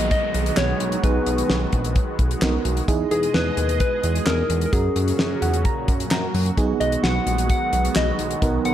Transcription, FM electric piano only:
0, 0, Header, 1, 2, 480
1, 0, Start_track
1, 0, Key_signature, 5, "major"
1, 0, Tempo, 461538
1, 1077, Time_signature, 4, 2, 24, 8
1, 9084, End_track
2, 0, Start_track
2, 0, Title_t, "FM electric piano"
2, 0, Program_c, 0, 5
2, 0, Note_on_c, 0, 59, 83
2, 0, Note_on_c, 0, 63, 75
2, 0, Note_on_c, 0, 68, 95
2, 1039, Note_off_c, 0, 59, 0
2, 1039, Note_off_c, 0, 63, 0
2, 1039, Note_off_c, 0, 68, 0
2, 1077, Note_on_c, 0, 59, 69
2, 1077, Note_on_c, 0, 63, 66
2, 1078, Note_on_c, 0, 68, 77
2, 2488, Note_off_c, 0, 59, 0
2, 2488, Note_off_c, 0, 63, 0
2, 2489, Note_off_c, 0, 68, 0
2, 2515, Note_on_c, 0, 59, 61
2, 2516, Note_on_c, 0, 63, 54
2, 2516, Note_on_c, 0, 70, 66
2, 2985, Note_off_c, 0, 63, 0
2, 2996, Note_off_c, 0, 59, 0
2, 2997, Note_off_c, 0, 70, 0
2, 2998, Note_on_c, 0, 63, 88
2, 2998, Note_on_c, 0, 64, 78
2, 2998, Note_on_c, 0, 68, 93
2, 4879, Note_off_c, 0, 63, 0
2, 4879, Note_off_c, 0, 64, 0
2, 4879, Note_off_c, 0, 68, 0
2, 4921, Note_on_c, 0, 61, 69
2, 4922, Note_on_c, 0, 66, 65
2, 4922, Note_on_c, 0, 70, 80
2, 5637, Note_on_c, 0, 78, 72
2, 5860, Note_off_c, 0, 78, 0
2, 5877, Note_on_c, 0, 82, 81
2, 6324, Note_off_c, 0, 82, 0
2, 6358, Note_on_c, 0, 82, 69
2, 6801, Note_off_c, 0, 61, 0
2, 6801, Note_off_c, 0, 66, 0
2, 6801, Note_off_c, 0, 70, 0
2, 6804, Note_off_c, 0, 82, 0
2, 6839, Note_on_c, 0, 59, 82
2, 6839, Note_on_c, 0, 63, 79
2, 6840, Note_on_c, 0, 68, 93
2, 8720, Note_off_c, 0, 59, 0
2, 8720, Note_off_c, 0, 63, 0
2, 8720, Note_off_c, 0, 68, 0
2, 8759, Note_on_c, 0, 59, 69
2, 8759, Note_on_c, 0, 63, 66
2, 8759, Note_on_c, 0, 70, 78
2, 9084, Note_off_c, 0, 59, 0
2, 9084, Note_off_c, 0, 63, 0
2, 9084, Note_off_c, 0, 70, 0
2, 9084, End_track
0, 0, End_of_file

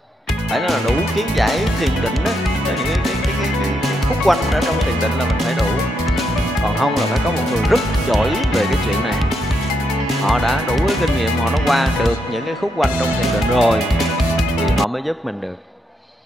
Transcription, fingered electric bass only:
0, 0, Header, 1, 2, 480
1, 0, Start_track
1, 0, Key_signature, 3, "major"
1, 0, Tempo, 391645
1, 357, Time_signature, 4, 2, 24, 8
1, 18190, End_track
2, 0, Start_track
2, 0, Title_t, "Fingered electric bass"
2, 0, Program_c, 0, 33
2, 362, Note_on_c, 0, 33, 89
2, 572, Note_off_c, 0, 33, 0
2, 839, Note_on_c, 0, 45, 81
2, 1157, Note_off_c, 0, 45, 0
2, 1196, Note_on_c, 0, 40, 77
2, 1410, Note_off_c, 0, 40, 0
2, 1564, Note_on_c, 0, 33, 75
2, 1775, Note_off_c, 0, 33, 0
2, 1919, Note_on_c, 0, 33, 79
2, 2133, Note_off_c, 0, 33, 0
2, 2289, Note_on_c, 0, 30, 94
2, 2499, Note_off_c, 0, 30, 0
2, 2763, Note_on_c, 0, 42, 93
2, 3082, Note_off_c, 0, 42, 0
2, 3115, Note_on_c, 0, 37, 80
2, 3332, Note_off_c, 0, 37, 0
2, 3478, Note_on_c, 0, 30, 75
2, 3694, Note_off_c, 0, 30, 0
2, 3842, Note_on_c, 0, 35, 82
2, 3950, Note_off_c, 0, 35, 0
2, 3973, Note_on_c, 0, 37, 81
2, 4608, Note_off_c, 0, 37, 0
2, 4690, Note_on_c, 0, 49, 90
2, 5007, Note_off_c, 0, 49, 0
2, 5059, Note_on_c, 0, 32, 74
2, 5267, Note_off_c, 0, 32, 0
2, 5408, Note_on_c, 0, 37, 84
2, 5620, Note_off_c, 0, 37, 0
2, 5775, Note_on_c, 0, 39, 86
2, 5878, Note_off_c, 0, 39, 0
2, 5901, Note_on_c, 0, 40, 83
2, 6532, Note_off_c, 0, 40, 0
2, 6612, Note_on_c, 0, 52, 90
2, 6929, Note_off_c, 0, 52, 0
2, 6977, Note_on_c, 0, 35, 75
2, 7186, Note_off_c, 0, 35, 0
2, 7340, Note_on_c, 0, 40, 78
2, 7548, Note_off_c, 0, 40, 0
2, 7694, Note_on_c, 0, 34, 74
2, 7904, Note_off_c, 0, 34, 0
2, 8059, Note_on_c, 0, 33, 87
2, 8268, Note_off_c, 0, 33, 0
2, 8531, Note_on_c, 0, 45, 93
2, 8849, Note_off_c, 0, 45, 0
2, 8899, Note_on_c, 0, 40, 79
2, 9107, Note_off_c, 0, 40, 0
2, 9248, Note_on_c, 0, 33, 75
2, 9461, Note_off_c, 0, 33, 0
2, 9612, Note_on_c, 0, 32, 80
2, 9823, Note_off_c, 0, 32, 0
2, 9978, Note_on_c, 0, 30, 96
2, 10187, Note_off_c, 0, 30, 0
2, 10447, Note_on_c, 0, 42, 94
2, 10767, Note_off_c, 0, 42, 0
2, 10804, Note_on_c, 0, 37, 80
2, 11019, Note_off_c, 0, 37, 0
2, 11166, Note_on_c, 0, 30, 77
2, 11381, Note_off_c, 0, 30, 0
2, 11531, Note_on_c, 0, 30, 75
2, 11637, Note_off_c, 0, 30, 0
2, 11655, Note_on_c, 0, 37, 85
2, 12290, Note_off_c, 0, 37, 0
2, 12373, Note_on_c, 0, 49, 97
2, 12691, Note_off_c, 0, 49, 0
2, 12725, Note_on_c, 0, 32, 79
2, 12940, Note_off_c, 0, 32, 0
2, 13098, Note_on_c, 0, 37, 75
2, 13307, Note_off_c, 0, 37, 0
2, 13439, Note_on_c, 0, 37, 74
2, 13551, Note_off_c, 0, 37, 0
2, 13580, Note_on_c, 0, 40, 84
2, 14212, Note_off_c, 0, 40, 0
2, 14292, Note_on_c, 0, 52, 90
2, 14610, Note_off_c, 0, 52, 0
2, 14646, Note_on_c, 0, 35, 68
2, 14754, Note_off_c, 0, 35, 0
2, 15739, Note_on_c, 0, 40, 114
2, 15824, Note_off_c, 0, 40, 0
2, 15831, Note_on_c, 0, 40, 92
2, 16050, Note_off_c, 0, 40, 0
2, 16077, Note_on_c, 0, 35, 79
2, 16399, Note_off_c, 0, 35, 0
2, 16454, Note_on_c, 0, 35, 83
2, 16662, Note_off_c, 0, 35, 0
2, 16786, Note_on_c, 0, 40, 89
2, 16900, Note_off_c, 0, 40, 0
2, 17045, Note_on_c, 0, 40, 87
2, 17255, Note_off_c, 0, 40, 0
2, 17402, Note_on_c, 0, 40, 82
2, 17718, Note_off_c, 0, 40, 0
2, 17759, Note_on_c, 0, 40, 89
2, 17970, Note_off_c, 0, 40, 0
2, 17996, Note_on_c, 0, 35, 88
2, 18190, Note_off_c, 0, 35, 0
2, 18190, End_track
0, 0, End_of_file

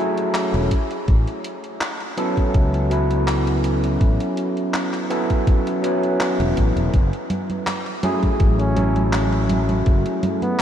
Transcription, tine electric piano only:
0, 0, Header, 1, 2, 480
1, 0, Start_track
1, 0, Tempo, 731707
1, 710, Time_signature, 4, 2, 24, 8
1, 6960, End_track
2, 0, Start_track
2, 0, Title_t, "Tine electric piano"
2, 0, Program_c, 0, 4
2, 0, Control_c, 0, 64, 127
2, 0, Note_on_c, 0, 54, 84
2, 0, Note_on_c, 0, 57, 76
2, 0, Note_on_c, 0, 61, 77
2, 0, Note_on_c, 0, 64, 75
2, 0, Note_on_c, 0, 68, 107
2, 0, Note_on_c, 0, 69, 94
2, 452, Note_off_c, 0, 54, 0
2, 454, Note_off_c, 0, 57, 0
2, 454, Note_off_c, 0, 61, 0
2, 456, Note_off_c, 0, 64, 0
2, 458, Note_off_c, 0, 69, 0
2, 479, Control_c, 0, 64, 0
2, 482, Note_off_c, 0, 68, 0
2, 590, Control_c, 0, 64, 127
2, 1422, Note_on_c, 0, 54, 97
2, 1424, Note_on_c, 0, 59, 88
2, 1427, Note_on_c, 0, 61, 94
2, 1429, Note_on_c, 0, 64, 89
2, 1432, Note_on_c, 0, 69, 107
2, 1879, Note_off_c, 0, 54, 0
2, 1880, Note_off_c, 0, 59, 0
2, 1881, Note_off_c, 0, 61, 0
2, 1883, Note_off_c, 0, 64, 0
2, 1884, Note_off_c, 0, 69, 0
2, 1899, Note_on_c, 0, 54, 82
2, 1904, Note_on_c, 0, 59, 75
2, 1910, Note_on_c, 0, 61, 74
2, 1914, Note_on_c, 0, 64, 74
2, 1920, Note_on_c, 0, 71, 87
2, 3318, Note_off_c, 0, 54, 0
2, 3320, Note_off_c, 0, 59, 0
2, 3323, Note_off_c, 0, 61, 0
2, 3325, Note_off_c, 0, 64, 0
2, 3328, Note_off_c, 0, 71, 0
2, 3343, Note_on_c, 0, 54, 96
2, 3347, Note_on_c, 0, 59, 92
2, 3347, Note_on_c, 0, 61, 89
2, 3350, Note_on_c, 0, 64, 90
2, 3354, Note_on_c, 0, 69, 106
2, 3800, Note_off_c, 0, 54, 0
2, 3801, Note_off_c, 0, 59, 0
2, 3802, Note_off_c, 0, 61, 0
2, 3803, Note_off_c, 0, 64, 0
2, 3805, Note_off_c, 0, 69, 0
2, 3823, Note_on_c, 0, 54, 84
2, 3827, Note_on_c, 0, 59, 76
2, 3831, Note_on_c, 0, 61, 76
2, 3836, Note_on_c, 0, 64, 74
2, 3841, Note_on_c, 0, 71, 87
2, 4533, Note_off_c, 0, 54, 0
2, 4535, Note_off_c, 0, 59, 0
2, 4537, Note_off_c, 0, 61, 0
2, 4539, Note_off_c, 0, 64, 0
2, 4542, Note_off_c, 0, 71, 0
2, 4559, Control_c, 0, 64, 0
2, 4678, Control_c, 0, 64, 127
2, 5266, Note_on_c, 0, 54, 97
2, 5267, Note_on_c, 0, 57, 93
2, 5271, Note_on_c, 0, 61, 85
2, 5273, Note_on_c, 0, 64, 90
2, 5276, Note_on_c, 0, 68, 108
2, 5721, Note_off_c, 0, 54, 0
2, 5722, Note_off_c, 0, 57, 0
2, 5724, Note_off_c, 0, 61, 0
2, 5724, Note_off_c, 0, 64, 0
2, 5726, Note_off_c, 0, 68, 0
2, 5738, Note_on_c, 0, 54, 83
2, 5743, Note_on_c, 0, 57, 74
2, 5749, Note_on_c, 0, 61, 74
2, 5753, Note_on_c, 0, 64, 76
2, 5757, Note_on_c, 0, 69, 90
2, 6960, Note_off_c, 0, 54, 0
2, 6960, Note_off_c, 0, 57, 0
2, 6960, Note_off_c, 0, 61, 0
2, 6960, Note_off_c, 0, 64, 0
2, 6960, Note_off_c, 0, 69, 0
2, 6960, End_track
0, 0, End_of_file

